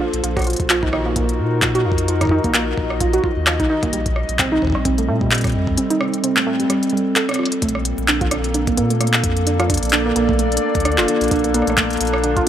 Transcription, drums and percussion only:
0.14 closed hi-hat
0.24 closed hi-hat
0.37 kick, cross-stick, closed hi-hat
0.39 cross-stick, closed hi-hat
0.41 cross-stick, closed hi-hat
0.43 cross-stick, closed hi-hat
0.45 cross-stick, closed hi-hat
0.50 closed hi-hat
0.53 closed hi-hat
0.56 kick, closed hi-hat
0.60 closed hi-hat
0.70 clap, closed hi-hat
0.83 kick
0.93 cross-stick
1.16 kick, closed hi-hat
1.29 closed hi-hat
1.62 kick, cross-stick, clap, closed hi-hat
1.75 closed hi-hat
1.92 kick
1.98 closed hi-hat
2.08 closed hi-hat
2.21 kick, cross-stick, closed hi-hat
2.23 kick
2.25 kick
2.27 kick
2.29 kick
2.44 kick, closed hi-hat
2.54 clap, closed hi-hat
2.78 kick
2.90 cross-stick
3.01 kick, closed hi-hat
3.13 closed hi-hat
3.24 kick
3.47 cross-stick, clap, closed hi-hat
3.60 kick, closed hi-hat
3.83 kick, closed hi-hat
3.93 closed hi-hat
4.06 kick, closed hi-hat
4.16 cross-stick
4.29 closed hi-hat
4.39 kick, clap, closed hi-hat
4.62 kick
4.65 kick
4.67 kick
4.70 kick
4.72 kick, cross-stick
4.85 kick, closed hi-hat
4.98 closed hi-hat
5.21 kick
5.31 clap, closed hi-hat
5.35 closed hi-hat
5.38 closed hi-hat
5.41 cross-stick, closed hi-hat
5.44 kick, closed hi-hat
5.47 closed hi-hat
5.49 closed hi-hat
5.52 closed hi-hat
5.67 kick
5.78 closed hi-hat
5.90 closed hi-hat
6.01 cross-stick
6.14 closed hi-hat
6.24 closed hi-hat
6.37 clap
6.60 closed hi-hat
6.70 cross-stick, closed hi-hat
6.83 closed hi-hat
6.90 closed hi-hat
6.97 closed hi-hat
7.16 clap, closed hi-hat
7.29 cross-stick, closed hi-hat
7.31 cross-stick, closed hi-hat
7.36 cross-stick
7.39 cross-stick
7.43 cross-stick, closed hi-hat
7.47 cross-stick
7.52 closed hi-hat
7.62 kick, closed hi-hat
7.69 closed hi-hat
7.75 cross-stick
7.85 closed hi-hat
7.98 closed hi-hat
8.08 clap, closed hi-hat
8.21 kick, closed hi-hat
8.31 cross-stick, closed hi-hat
8.44 closed hi-hat
8.54 closed hi-hat
8.67 kick, closed hi-hat
8.77 closed hi-hat
8.90 closed hi-hat
9.01 cross-stick, closed hi-hat
9.07 closed hi-hat
9.13 clap
9.24 kick, closed hi-hat
9.37 closed hi-hat
9.47 closed hi-hat
9.60 cross-stick, closed hi-hat
9.70 kick, closed hi-hat
9.74 closed hi-hat
9.77 closed hi-hat
9.83 closed hi-hat
9.85 closed hi-hat
9.89 clap, closed hi-hat
9.93 closed hi-hat
10.16 closed hi-hat
10.29 kick
10.39 closed hi-hat
10.52 closed hi-hat
10.57 closed hi-hat
10.75 kick, closed hi-hat
10.80 closed hi-hat
10.85 cross-stick, closed hi-hat
10.92 closed hi-hat
10.98 clap
11.08 closed hi-hat
11.21 closed hi-hat
11.24 closed hi-hat
11.28 closed hi-hat
11.31 kick, closed hi-hat
11.39 closed hi-hat
11.44 closed hi-hat
11.54 cross-stick, closed hi-hat
11.62 cross-stick
11.67 cross-stick, closed hi-hat
11.78 kick, clap, closed hi-hat
11.90 closed hi-hat
11.93 closed hi-hat
11.97 closed hi-hat
12.01 closed hi-hat
12.05 closed hi-hat
12.07 closed hi-hat
12.14 cross-stick
12.24 closed hi-hat
12.37 kick, closed hi-hat

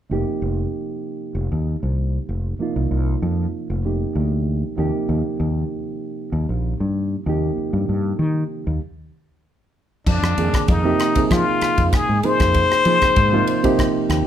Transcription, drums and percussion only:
10.07 kick, crash
10.24 cross-stick
10.38 ride
10.54 kick, cross-stick, ride
10.68 kick, ride
11.00 cross-stick, ride
11.15 kick, ride
11.31 kick, cross-stick, ride
11.61 cross-stick, ride
11.78 kick, ride
11.93 kick, cross-stick, ride
12.23 ride
12.40 kick, cross-stick, ride
12.54 kick, ride
12.72 cross-stick
12.85 ride
13.01 kick, cross-stick, ride
13.16 kick, ride
13.47 ride
13.64 kick, ride
13.79 kick, cross-stick, ride
14.10 cross-stick, ride

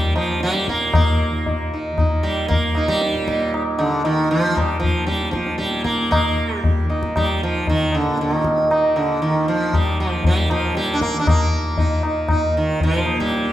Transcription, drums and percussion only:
0.16 tabla na
0.40 tabla te
0.54 tabla te
0.68 tabla ke
0.81 tabla te
0.94 tabla na, tabla ge
1.46 tabla tin, tabla ge
1.98 tabla na, tabla ge
2.51 tabla tin, tabla ge
2.75 tabla na
2.88 tabla ke
3.01 tabla te
3.15 tabla te
3.28 tabla ke
3.40 tabla te
3.54 tabla na
3.79 tabla na
4.04 tabla tin
4.57 tabla na, tabla ge
4.83 tabla ge
5.08 tabla te
5.21 tabla te
5.33 tabla ke
5.46 tabla te
5.59 tabla te
5.71 tabla te
5.85 tabla ke
5.98 tabla te
6.12 tabla na, tabla ge
6.64 tabla tin, tabla ge
6.90 tabla na
7.03 tabla ke
7.16 tabla na, tabla ge
7.67 tabla tin, tabla ge
7.92 tabla na
8.18 tabla te
8.31 tabla te
8.44 tabla ke
8.58 tabla te
8.71 tabla na
8.97 tabla na
9.22 tabla tin
9.73 tabla na, tabla ge
10.24 tabla tin, tabla ge
10.50 tabla na
10.75 tabla te
10.88 tabla te
11.01 tabla ke
11.15 tabla te
11.27 tabla na, tabla ge
11.78 tabla tin, tabla ge
12.03 tabla na
12.29 tabla na, tabla ge
12.80 tabla tin, tabla ge
13.06 tabla na
13.20 tabla ke
13.32 tabla te
13.45 tabla te

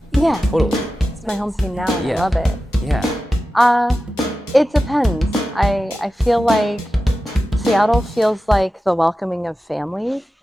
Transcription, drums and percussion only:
0.14 kick, closed hi-hat
0.33 snare
0.43 kick, closed hi-hat, high conga
0.60 kick, high conga
0.71 snare, closed hi-hat, muted conga, high conga
1.01 kick, closed hi-hat, low conga
1.29 closed hi-hat
1.59 kick, closed hi-hat, muted conga
1.77 high conga
1.87 snare, closed hi-hat, muted conga, high conga
2.16 closed hi-hat, muted conga, low conga
2.32 kick
2.45 kick, closed hi-hat, muted conga
2.73 kick, closed hi-hat, high conga
2.91 kick, high conga
3.02 snare, closed hi-hat, high conga
3.32 kick, closed hi-hat, muted conga, low conga
3.60 closed hi-hat
3.90 kick, closed hi-hat, muted conga
4.08 high conga
4.17 snare, closed hi-hat, muted conga, high conga
4.47 closed hi-hat, muted conga, low conga
4.75 kick, closed hi-hat, muted conga
5.04 kick, closed hi-hat, muted conga, high conga
5.21 kick, high conga
5.33 snare, closed hi-hat, high conga
5.63 kick, closed hi-hat, muted conga, low conga
5.90 closed hi-hat, muted conga
6.19 kick, closed hi-hat, muted conga
6.38 high conga
6.48 snare, closed hi-hat, muted conga, high conga
6.78 closed hi-hat, muted conga, low conga
6.94 kick
7.07 kick, closed hi-hat, muted conga
7.26 snare
7.35 kick, closed hi-hat, high conga
7.52 kick, high conga
7.65 snare, closed hi-hat, high conga
7.93 kick, open hi-hat, muted conga, low conga
8.22 closed hi-hat
8.51 kick, closed hi-hat

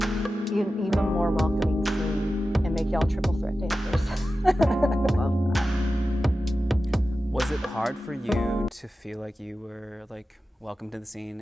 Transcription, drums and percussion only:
0.01 clap, closed hi-hat
0.25 cross-stick
0.47 closed hi-hat
0.93 kick, closed hi-hat
1.39 kick, closed hi-hat
1.62 kick
1.85 clap, closed hi-hat
2.55 kick
2.78 closed hi-hat
3.01 kick
3.24 kick, closed hi-hat
3.70 clap, closed hi-hat
3.93 kick, cross-stick
4.17 open hi-hat
4.63 kick, closed hi-hat
5.09 kick, closed hi-hat
5.55 clap, closed hi-hat
6.24 kick
6.47 closed hi-hat
6.71 kick
6.94 kick, closed hi-hat
7.40 clap, closed hi-hat
7.64 cross-stick
7.86 closed hi-hat
8.32 kick, closed hi-hat

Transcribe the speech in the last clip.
an even more welcoming scene and make y'all triple threat dancers. Love that. Was it hard for you to feel like you were like welcome to the scene